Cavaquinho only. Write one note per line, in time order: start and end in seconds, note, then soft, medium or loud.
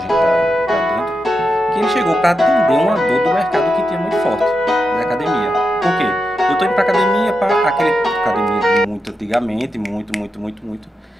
0.09 0.67 E4 medium
0.09 0.67 G#4 medium
0.09 0.68 B4 medium
0.09 0.68 E5 medium
0.68 1.24 E4 medium
0.68 1.25 G#4 soft
0.68 1.25 B4 medium
0.68 1.25 E5 medium
1.25 1.82 F#4 medium
1.25 1.81 A4 medium
1.25 1.82 C#5 medium
1.25 1.83 F#5 medium
1.82 2.11 F#4 medium
1.82 2.12 A4 soft
1.82 2.12 C#5 medium
1.82 2.11 F#5 medium
2.12 2.39 A4 soft
2.12 2.39 C#5 soft
2.12 2.38 F#5 soft
2.39 2.95 E4 medium
2.39 2.96 B4 medium
2.39 2.96 E5 medium
2.39 2.98 F#5 medium
2.96 3.25 D#4 soft
2.96 3.26 B4 medium
2.96 3.25 D#5 medium
2.96 3.25 F#5 medium
3.26 3.53 B4 soft
3.26 3.53 D#5 soft
3.26 3.53 F#5 soft
3.53 4.10 F#4 medium
3.53 4.10 G#4 medium
3.53 4.11 B4 medium
3.53 4.11 E5 medium
4.11 4.40 F#4 medium
4.11 4.41 G#4 medium
4.11 4.40 B4 soft
4.11 4.39 E5 medium
4.40 4.67 G#4 soft
4.40 4.67 B4 soft
4.40 4.67 E5 soft
4.67 5.24 D#4 medium
4.67 5.24 B4 medium
4.67 5.25 D#5 medium
4.67 5.25 F#5 medium
5.25 5.55 D#4 soft
5.25 5.55 B4 medium
5.25 5.54 D#5 medium
5.25 5.53 F#5 medium
5.54 5.81 B4 soft
5.54 5.82 D#5 soft
5.54 5.81 F#5 soft
5.82 6.37 F#4 medium
5.82 6.37 A#4 medium
5.82 6.39 C#5 medium
5.82 6.38 F#5 medium
6.38 6.93 F#4 medium
6.38 6.93 A#4 medium
6.38 6.94 C#5 medium
6.38 6.94 F#5 medium
6.93 7.48 G#4 medium
6.93 7.49 B4 medium
6.93 7.50 C#5 medium
6.93 7.50 F5 medium
7.49 7.78 G#4 medium
7.49 7.78 B4 medium
7.49 7.78 C#5 medium
7.49 7.77 F5 medium
7.78 8.05 B4 soft
7.78 8.04 C#5 soft
7.78 8.05 F5 soft
8.04 8.60 A#4 medium
8.04 8.60 C#5 medium
8.04 8.61 F#5 medium
8.04 8.61 A#5 medium
8.61 8.85 A#4 medium
8.61 8.85 C#5 medium
8.61 8.85 F#5 medium
8.61 8.85 A#5 medium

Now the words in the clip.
gente tá, tá dentro, que ele chegou para atender uma dor do mercado que tinha muito forte, da academia. Por quê? Eu tô indo pra academia, para aquele academia de muito antigamente, muito, muito, muito, muito.